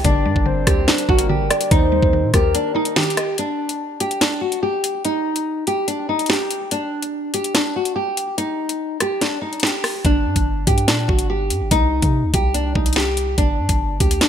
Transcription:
0.00 3.34 G4 medium
0.04 0.27 G1 loud
0.04 0.44 D3 medium
0.04 1.70 G3 medium
0.04 0.63 D4 loud
0.04 3.35 A#4 medium
0.04 0.44 D5 loud
0.04 1.70 D5 medium
0.04 kick loud
0.04 closed hi-hat medium
0.25 0.35 G2 loud
0.25 1.30 G3 medium
0.36 0.66 G1 loud
0.36 kick medium
0.46 1.28 D3 medium
0.46 1.05 C5 medium
0.67 0.87 D2 loud
0.67 0.86 G4 medium
0.67 kick loud
0.67 cross-stick medium
0.67 closed hi-hat medium
0.88 1.07 D4 medium
0.88 snare loud
0.88 closed hi-hat soft
0.98 closed hi-hat medium
1.09 1.31 G1 loud
1.09 1.71 D4 medium
1.09 1.28 F#4 medium
1.09 1.48 A#4 medium
1.09 kick loud
1.19 closed hi-hat medium
1.29 1.42 A#1 loud
1.29 1.71 D3 medium
1.29 1.69 G4 medium
1.40 1.50 G1 loud
1.50 1.70 D5 medium
1.50 1.71 D5 medium
1.50 cross-stick loud
1.50 closed hi-hat medium
1.61 closed hi-hat medium
1.71 2.01 D#2 loud
1.71 2.12 D#3 medium
1.71 3.36 D#3 medium
1.71 2.30 D#4 loud
1.71 3.36 D#4 medium
1.71 2.30 C5 loud
1.71 kick loud
1.71 closed hi-hat medium
1.92 2.96 G3 medium
2.03 2.25 D#2 loud
2.03 kick medium
2.13 2.95 D#3 medium
2.23 2.33 A#2 loud
2.34 2.55 D#2 loud
2.34 2.53 G4 medium
2.34 2.93 A#4 medium
2.34 kick loud
2.34 cross-stick medium
2.34 closed hi-hat medium
2.55 2.74 D4 medium
2.55 closed hi-hat medium
2.75 2.94 D#4 medium
2.75 3.38 D#4 medium
2.85 closed hi-hat medium
2.96 3.38 D#3 medium
2.96 3.35 G4 loud
2.96 snare loud
2.96 closed hi-hat soft
3.03 closed hi-hat medium
3.10 closed hi-hat medium
3.17 3.38 D#5 loud
3.17 cross-stick loud
3.17 closed hi-hat medium
3.38 3.97 D4 loud
3.38 closed hi-hat medium
3.69 closed hi-hat medium
4.00 4.19 G4 medium
4.00 closed hi-hat medium
4.11 closed hi-hat medium
4.21 4.40 D4 medium
4.21 snare loud
4.21 closed hi-hat medium
4.41 4.60 F#4 medium
4.52 closed hi-hat medium
4.63 5.02 G4 medium
4.84 closed hi-hat medium
5.05 5.64 D#4 loud
5.05 closed hi-hat medium
5.36 closed hi-hat medium
5.67 5.86 G4 medium
5.67 closed hi-hat medium
5.88 6.07 D4 medium
5.88 closed hi-hat medium
6.09 6.28 D#4 medium
6.19 closed hi-hat medium
6.26 6.69 G4 loud
6.26 snare loud
6.26 closed hi-hat medium
6.33 closed hi-hat medium
6.51 closed hi-hat medium
6.71 7.30 D4 loud
6.71 closed hi-hat medium
7.02 closed hi-hat medium
7.34 7.53 G4 medium
7.34 closed hi-hat medium
7.44 closed hi-hat medium
7.55 7.73 D4 medium
7.55 snare loud
7.55 closed hi-hat medium
7.76 7.94 F#4 medium
7.85 closed hi-hat medium
7.96 8.35 G4 medium
8.17 closed hi-hat medium
8.38 8.97 D#4 loud
8.38 closed hi-hat medium
8.69 closed hi-hat medium
9.00 9.20 G4 medium
9.00 cross-stick medium
9.00 closed hi-hat medium
9.21 9.40 D4 medium
9.21 snare medium
9.21 closed hi-hat medium
9.41 9.61 D#4 medium
9.53 closed hi-hat soft
9.60 10.02 G4 medium
9.60 snare loud
9.60 closed hi-hat medium
9.67 closed hi-hat medium
9.84 cross-stick loud
9.84 open hi-hat medium
10.05 10.27 G1 loud
10.05 10.64 D4 loud
10.05 kick loud
10.05 closed hi-hat medium
10.26 10.35 G2 loud
10.36 10.66 G1 loud
10.36 kick medium
10.36 closed hi-hat medium
10.67 10.89 G2 loud
10.67 10.86 G4 medium
10.67 kick loud
10.67 closed hi-hat medium
10.78 closed hi-hat medium
10.88 11.08 A#2 loud
10.88 11.07 D4 medium
10.88 snare loud
10.88 closed hi-hat medium
11.08 11.52 G1 loud
11.08 11.27 F#4 medium
11.08 kick loud
11.19 closed hi-hat medium
11.30 11.69 G4 medium
11.50 11.62 G2 loud
11.50 closed hi-hat medium
11.61 11.71 G1 loud
11.71 12.01 C2 loud
11.71 12.30 D#4 loud
11.71 kick loud
11.71 closed hi-hat medium
12.02 12.25 C3 loud
12.02 kick medium
12.02 closed hi-hat medium
12.23 12.33 D2 loud
12.34 12.74 C2 loud
12.34 12.53 G4 medium
12.34 kick loud
12.34 closed hi-hat medium
12.54 12.73 D4 medium
12.54 closed hi-hat medium
12.75 13.35 C2 loud
12.75 12.94 D#4 medium
12.75 kick medium
12.86 closed hi-hat medium
12.93 13.35 G4 loud
12.93 snare loud
12.93 closed hi-hat medium
13.00 closed hi-hat medium
13.17 closed hi-hat medium
13.38 13.60 G1 loud
13.38 13.97 D4 loud
13.38 kick loud
13.38 closed hi-hat medium
13.59 13.69 G2 loud
13.69 13.99 G1 loud
13.69 kick medium
13.69 closed hi-hat medium
14.00 14.20 D2 loud
14.00 14.19 G4 medium
14.00 kick loud
14.00 closed hi-hat medium
14.11 closed hi-hat medium
14.21 14.28 D4 medium
14.21 snare loud
14.21 closed hi-hat medium

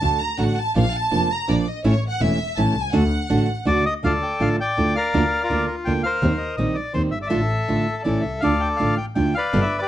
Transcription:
0.00 0.19 D2 medium
0.00 0.19 D3 medium
0.00 0.19 A3 medium
0.00 0.19 D4 medium
0.00 0.20 F#4 medium
0.00 0.21 A5 loud
0.20 0.39 A#5 medium
0.38 0.55 A1 medium
0.38 0.55 D3 medium
0.38 0.56 A3 medium
0.38 0.56 D4 medium
0.38 0.56 F#4 medium
0.38 0.58 F#5 medium
0.58 0.76 A5 medium
0.75 0.91 A#1 medium
0.75 0.84 F3 medium
0.75 0.85 A#3 medium
0.75 0.85 D4 medium
0.75 0.85 F4 medium
0.75 0.93 F5 medium
0.95 1.31 A5 loud
1.11 1.27 F1 medium
1.11 1.28 F3 medium
1.11 1.28 A#3 medium
1.11 1.29 D4 medium
1.11 1.28 F4 medium
1.31 1.49 A#5 medium
1.48 1.64 A#1 medium
1.48 1.65 F3 medium
1.48 1.65 A#3 medium
1.48 1.65 D4 medium
1.48 1.65 F4 medium
1.48 1.67 D5 medium
1.67 1.85 D#5 medium
1.84 2.00 A1 medium
1.84 1.93 E3 medium
1.84 1.93 A3 medium
1.84 1.93 C#4 medium
1.84 1.93 E4 medium
1.84 2.02 C#5 medium
2.08 2.20 F#5 medium
2.20 2.36 E1 medium
2.20 2.37 E3 medium
2.20 2.38 A3 medium
2.20 2.37 C#4 medium
2.20 2.38 E4 medium
2.20 2.57 E5 medium
2.57 2.73 A1 medium
2.57 2.74 E3 medium
2.57 2.74 A3 medium
2.57 2.74 C#4 medium
2.57 2.74 E4 medium
2.57 2.81 A5 medium
2.76 2.94 C2 medium
2.81 2.93 G#5 medium
2.93 3.09 D2 medium
2.93 3.02 D3 medium
2.93 3.02 A3 medium
2.93 3.02 D4 loud
2.93 3.02 F#4 medium
2.93 3.82 F#5 medium
3.30 3.46 A1 medium
3.30 3.47 D3 medium
3.30 3.47 A3 medium
3.30 3.47 D4 medium
3.30 3.47 F#4 medium
3.65 3.83 D2 medium
3.65 3.83 D3 medium
3.65 3.84 A3 medium
3.65 3.84 D4 medium
3.65 3.84 F#4 medium
3.65 3.85 D5 loud
3.86 3.94 D#5 loud
4.03 4.20 D2 medium
4.03 4.13 D3 medium
4.03 4.13 A3 medium
4.03 4.13 D4 medium
4.03 4.13 F4 medium
4.03 4.56 A4 medium
4.03 4.56 D5 medium
4.03 4.13 F5 medium
4.23 4.42 G5 medium
4.40 4.56 A1 medium
4.40 4.57 D3 medium
4.40 4.57 A3 medium
4.40 4.58 D4 medium
4.40 4.58 F4 medium
4.40 4.49 F5 medium
4.60 4.96 D5 medium
4.60 4.94 G5 medium
4.77 4.93 D2 medium
4.77 4.94 D3 medium
4.77 4.95 A3 medium
4.77 4.95 D4 medium
4.77 4.95 F4 medium
4.96 5.42 A#4 medium
4.96 5.40 D5 medium
4.96 5.43 F5 medium
5.14 5.30 D2 medium
5.14 5.23 D3 medium
5.14 5.23 A#3 medium
5.14 5.23 D4 medium
5.14 5.23 F4 medium
5.41 5.93 F4 medium
5.41 5.66 A#4 medium
5.41 5.67 D5 medium
5.50 5.66 D2 medium
5.50 5.67 D3 medium
5.50 5.67 A#3 medium
5.50 5.67 D4 medium
5.50 5.67 F4 medium
5.67 5.76 A#4 medium
5.85 6.02 D2 soft
5.85 6.03 D3 medium
5.85 6.03 A#3 medium
5.85 6.04 D4 medium
5.85 6.04 F4 medium
5.85 6.02 G5 medium
6.03 6.56 A#4 medium
6.03 6.56 C5 medium
6.03 6.37 F5 medium
6.22 6.38 D#2 medium
6.22 6.31 D#3 medium
6.22 6.31 G3 medium
6.22 6.32 C4 medium
6.37 6.55 D#5 medium
6.56 6.74 A#1 medium
6.56 6.75 D#3 medium
6.56 6.75 G3 medium
6.56 6.76 C4 medium
6.56 6.76 D#5 medium
6.75 6.93 D5 medium
6.94 7.11 D#2 medium
6.94 7.11 D#3 medium
6.94 7.11 G3 medium
6.94 7.12 C4 medium
6.94 7.02 C5 medium
7.11 7.32 G1 soft
7.11 7.19 E5 medium
7.22 7.28 D5 medium
7.27 7.40 D3 medium
7.27 7.40 A3 medium
7.27 7.40 D4 medium
7.27 7.40 F4 medium
7.27 8.03 A4 medium
7.27 8.01 E5 medium
7.33 7.48 A1 medium
7.68 7.85 A1 medium
7.68 7.85 D3 medium
7.68 7.86 A3 medium
7.68 7.86 D4 medium
7.68 7.86 F4 medium
8.03 8.22 A1 medium
8.03 8.22 E3 medium
8.03 8.23 A3 medium
8.03 8.23 C#4 medium
8.03 8.23 E4 medium
8.03 8.41 A4 medium
8.03 8.22 D5 medium
8.21 8.42 E5 medium
8.26 8.44 C2 soft
8.40 8.59 D2 medium
8.40 8.52 D3 medium
8.40 8.52 A3 medium
8.40 8.52 D4 medium
8.40 8.52 F4 medium
8.40 8.95 A4 medium
8.40 8.95 D5 medium
8.40 8.61 F5 medium
8.60 8.69 G5 medium
8.76 8.97 D3 soft
8.76 8.97 A3 medium
8.76 8.97 D4 medium
8.76 8.97 F4 medium
8.76 8.97 F5 medium
8.82 8.97 A1 medium
8.97 9.06 G5 medium
9.15 9.33 D2 medium
9.15 9.33 D3 medium
9.15 9.33 A3 medium
9.15 9.33 D4 medium
9.15 9.33 F4 medium
9.15 9.35 G5 medium
9.35 9.80 B4 medium
9.35 9.77 D5 medium
9.35 9.60 F5 medium
9.53 9.69 G1 medium
9.53 9.62 B2 medium
9.53 9.62 D3 medium
9.53 9.62 G3 medium
9.53 9.62 B3 medium
9.53 9.62 G4 medium
9.62 9.79 E5 medium
9.79 9.87 G4 medium
9.79 9.87 B4 medium
9.79 9.87 D5 medium

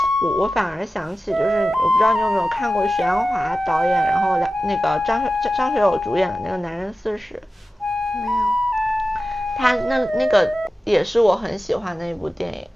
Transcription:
0.00 0.51 C#6 medium
1.30 1.75 E5 medium
1.74 2.17 C6 medium
2.15 2.59 A#5 medium
2.58 3.03 G#5 medium
3.02 3.49 F#5 medium
3.48 4.52 G5 medium
4.52 6.56 G#5 medium
7.81 8.29 G#5 medium
8.28 8.74 B5 medium
8.72 9.21 A5 soft
9.19 9.65 G#5 soft
9.63 10.10 E5 soft
10.08 10.55 D#5 soft
10.53 10.67 E5 medium

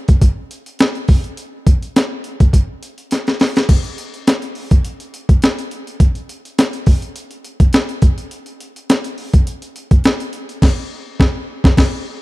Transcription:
0.08 kick medium
0.08 closed hi-hat soft
0.22 kick medium
0.22 closed hi-hat medium
0.51 closed hi-hat medium
0.66 closed hi-hat medium
0.79 snare loud
0.79 closed hi-hat medium
0.95 closed hi-hat soft
1.08 kick loud
1.08 open hi-hat medium
1.24 closed hi-hat soft
1.37 closed hi-hat medium
1.67 kick loud
1.67 closed hi-hat medium
1.82 closed hi-hat soft
1.96 snare loud
1.96 closed hi-hat medium
2.24 closed hi-hat medium
2.40 kick loud
2.40 closed hi-hat soft
2.53 kick medium
2.53 closed hi-hat medium
2.83 closed hi-hat medium
2.98 closed hi-hat medium
3.11 snare medium
3.11 closed hi-hat medium
3.27 snare medium
3.27 closed hi-hat soft
3.40 snare medium
3.40 open hi-hat medium
3.56 snare medium
3.56 closed hi-hat soft
3.69 kick loud
3.69 closed hi-hat medium
3.69 crash medium
3.84 closed hi-hat soft
3.98 closed hi-hat medium
4.14 closed hi-hat soft
4.27 snare loud
4.27 closed hi-hat loud
4.42 closed hi-hat medium
4.55 open hi-hat medium
4.71 kick medium
4.71 closed hi-hat soft
4.85 closed hi-hat medium
5.00 closed hi-hat medium
5.14 closed hi-hat medium
5.29 kick loud
5.29 closed hi-hat soft
5.42 snare loud
5.42 closed hi-hat medium
5.59 closed hi-hat medium
5.71 closed hi-hat medium
5.87 closed hi-hat medium
6.00 kick loud
6.00 closed hi-hat medium
6.15 closed hi-hat soft
6.29 closed hi-hat medium
6.45 closed hi-hat medium
6.58 snare loud
6.58 closed hi-hat medium
6.73 closed hi-hat medium
6.86 kick medium
6.86 open hi-hat medium
7.02 closed hi-hat soft
7.16 closed hi-hat medium
7.31 closed hi-hat medium
7.45 closed hi-hat medium
7.60 kick medium
7.60 closed hi-hat medium
7.73 snare loud
7.73 closed hi-hat medium
7.89 closed hi-hat medium
8.02 kick loud
8.02 closed hi-hat medium
8.18 closed hi-hat medium
8.31 closed hi-hat medium
8.46 closed hi-hat soft
8.60 closed hi-hat medium
8.76 closed hi-hat soft
8.90 snare loud
8.90 closed hi-hat loud
9.04 closed hi-hat medium
9.18 open hi-hat medium
9.33 kick loud
9.33 closed hi-hat medium
9.47 closed hi-hat medium
9.62 closed hi-hat medium
9.76 closed hi-hat medium
9.91 kick loud
9.91 closed hi-hat medium
10.04 snare loud
10.04 closed hi-hat medium
10.20 closed hi-hat medium
10.33 closed hi-hat medium
10.49 closed hi-hat soft
10.62 kick loud
10.62 snare loud
10.62 crash medium
11.20 kick loud
11.20 snare loud
11.64 kick loud
11.64 snare loud
11.77 kick loud
11.77 snare loud
11.77 crash medium

